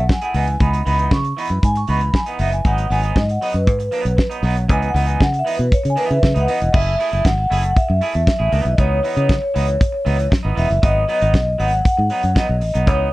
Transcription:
Already playing: F#5
0.09 G#5, muted clean electric guitar stroke, kick, snare
0.21 A3 E4 G#4 F#5, closed hi-hat
0.34 C#2 E3 B3 D#4 G#5, open hi-hat
0.47 G#5, muted clean electric guitar stroke, closed hi-hat
0.60 C#2 E3 B3 D#4 B5, kick, closed hi-hat
0.73 closed hi-hat
0.86 C#2 E3 B3 D#4 B5, open hi-hat
0.98 E3 B3 D#4, closed hi-hat
1.11 C#3 C#6, kick, snare
1.24 muted clean electric guitar stroke, closed hi-hat
1.37 E3 B3 D#4 B5, open hi-hat
1.49 F#2, muted clean electric guitar stroke, closed hi-hat
1.63 G#2 G#5, muted clean electric guitar stroke, kick, closed hi-hat
1.75 C#6, muted clean electric guitar stroke, closed hi-hat
1.87 C#2 E3 B3 D#4 B5, open hi-hat
2.01 B5, muted clean electric guitar stroke, closed hi-hat
2.14 G#5, muted clean electric guitar stroke, kick, snare
2.26 E3 B3 D#4 F#5, closed hi-hat
2.39 F#1 E3 B3 D#4 E5, open hi-hat
2.52 G#5, muted clean electric guitar stroke, closed hi-hat
2.65 G#1 F#3 B3 D#4 F#5, kick, closed hi-hat
2.78 closed hi-hat
2.90 G#1 F#3 B3 D#4 G#5, open hi-hat
3.02 F#3 B3 D#4, closed hi-hat
3.16 G#2 D#5, kick, snare
3.29 F#5, muted clean electric guitar stroke, closed hi-hat
3.41 F#3 B3 D#4 D#5, open hi-hat
3.54 F#2 B4, muted clean electric guitar stroke, closed hi-hat
3.67 G#2, muted clean electric guitar stroke, kick, closed hi-hat
3.79 muted clean electric guitar stroke, closed hi-hat
3.91 F#3 B3 D#4, open hi-hat
4.04 B1, muted clean electric guitar stroke, closed hi-hat
4.17 muted clean electric guitar stroke, kick, snare
4.30 F#3 B3 D#4, closed hi-hat
4.43 B1 F#3 B3 D#4, open hi-hat
4.57 muted clean electric guitar stroke, closed hi-hat
4.69 C#2 E3 B3 D#4 G#5, kick, closed hi-hat
4.82 closed hi-hat
4.89 F#5
4.94 C#2 E3 B3 D#4, open hi-hat
5.06 E3 B3 D#4 G#5, closed hi-hat
5.21 C#3 F#5, kick, snare
5.33 muted clean electric guitar stroke, closed hi-hat
5.39 E5
5.45 E3 B3 D#4, open hi-hat
5.56 B2 B4, muted clean electric guitar stroke, closed hi-hat
5.72 C#5, kick, closed hi-hat
5.84 C#3, muted clean electric guitar stroke, closed hi-hat
5.90 G#5
5.96 E3 B3 D#4 B4, open hi-hat
6.07 C#3 E5, muted clean electric guitar stroke, closed hi-hat
6.23 C#3, muted clean electric guitar stroke, kick, snare
6.34 C#2 E3 B3 D#4, closed hi-hat
6.40 F#5
6.48 E3 B3 D#4 D#5, open hi-hat
6.61 E1, muted clean electric guitar stroke, closed hi-hat
6.73 F#1 A3 E4 G#4 E5, kick, crash
6.99 A3 E4 G#4, open hi-hat
7.11 F#1 A3 E4 G#4, closed hi-hat
7.25 G#1 F#5, kick, snare, closed hi-hat
7.38 muted clean electric guitar stroke
7.50 F#1 A3 E4 G#4, open hi-hat
7.63 muted clean electric guitar stroke, closed hi-hat
7.70 F#5
7.76 E5, muted clean electric guitar stroke, muted fingered electric bass stroke, kick, closed hi-hat
7.89 F#2, muted clean electric guitar stroke
8.01 A3 E4 G#4, open hi-hat
8.14 E2, muted clean electric guitar stroke, closed hi-hat
8.27 E5, muted clean electric guitar stroke, kick, snare, closed hi-hat
8.39 A1 A3 E4 G#4
8.52 C#2 E3 B3 D#4, open hi-hat
8.65 B1, muted clean electric guitar stroke, closed hi-hat
8.72 D#5
8.78 C#2 E3 B3 D#4 C#5, kick, closed hi-hat
9.03 E3 B3 D#4, open hi-hat
9.16 C#3 E3 B3 D#4, closed hi-hat
9.29 C#5, kick, snare, closed hi-hat
9.42 muted clean electric guitar stroke
9.54 C#2 E3 B3 D#4, open hi-hat
9.67 muted clean electric guitar stroke, closed hi-hat
9.80 muted clean electric guitar stroke, kick, closed hi-hat
9.92 muted clean electric guitar stroke
10.05 C#2 E3 B3 D#4, open hi-hat
10.18 muted clean electric guitar stroke, closed hi-hat
10.30 muted clean electric guitar stroke, kick, snare, closed hi-hat
10.43 G#1 E3 B3 D#4
10.55 E1 E3 B3 D#4 E5, open hi-hat
10.69 F#1, muted clean electric guitar stroke, closed hi-hat
10.82 G#1 F#3 B3 D#4 D#5, kick, closed hi-hat
11.08 F#3 B3 D#4 D#5, open hi-hat
11.21 G#1 F#3 B3 D#4, closed hi-hat
11.34 B1, kick, snare, closed hi-hat
11.47 muted clean electric guitar stroke
11.58 G#1 F#3 B3 D#4 F#5, open hi-hat
11.72 muted clean electric guitar stroke, closed hi-hat
11.85 F#5, muted clean electric guitar stroke, muted fingered electric bass stroke, kick, closed hi-hat
11.97 G#2, muted clean electric guitar stroke
12.10 F#3 B3 D#4, open hi-hat
12.23 F#2, muted clean electric guitar stroke, closed hi-hat
12.35 F#3 B3 D#4 D#5, kick, snare, closed hi-hat
12.48 B1, muted clean electric guitar stroke
12.61 A1, muted clean electric guitar stroke, open hi-hat
12.74 B1 F#3 B3 D#4, closed hi-hat
12.87 C#2 E3 B3 D#4 C#5, kick, closed hi-hat

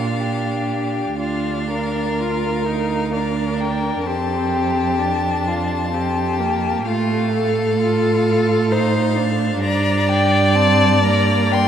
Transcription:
Already playing: A#2 D4 F4 F5
0.20 G4
1.19 D2 D4 F4 F5
1.72 A#4
2.19 F4
2.66 D#4
3.12 D4 A#4 F5
3.60 G5
4.06 F2 C4 G4 A5
4.99 D4
5.48 F4
5.93 C4 G4
6.39 A#3
6.86 A2 A3 F4 F5
7.34 A4
7.79 F4
8.71 D#4 C5 F5
9.16 D4
9.62 G2 D5 A#5
10.09 G5
10.55 C4 A5
11.04 A#3 A#5
11.52 G5 C6

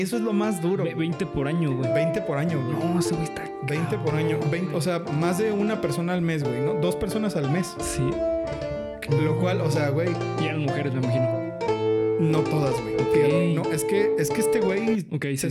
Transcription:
0.12 F4
0.44 G4
1.09 D3 F4
1.78 F3 A3 D4
1.83 E4
2.16 D4
2.46 A2 F4
2.81 F4
3.05 A4
3.10 A3 D4 F4 G4
3.75 A#2 F4
4.07 A4
4.39 A#3 D4 F4 G4
5.05 F2 F4
5.13 F4
5.21 F4
5.32 F4
5.39 F4
5.45 F4
5.51 F4
5.60 F4
5.67 F4
5.72 A#3 D4 F4
5.83 F4
5.90 F4
6.41 D3 A4
6.76 A3
7.08 D3 G4
7.42 A3 F4
7.76 D3 F4
8.09 A3 E4
8.43 D3 D4
8.52 E4
8.61 D4
8.76 A3
9.07 A#2
9.11 A#4
9.39 F3
9.72 D4 A4
10.04 F3 G4
10.15 F4
10.21 G4
10.36 D4 G4
10.68 F3 F4
11.02 A#2 E4
11.32 F3
11.61 A#4
11.65 A2 A4
11.97 E3
12.29 C#4
12.33 G4
12.38 A4
12.45 G4
12.61 E4
12.66 A4
12.71 A#4
12.78 A4
12.93 E3
12.98 A4
13.27 C#4 C#5
13.61 E4 A4
13.95 C#4
14.29 D3 A4
14.61 A3 A#4
14.69 A4
14.77 G4
14.87 A4

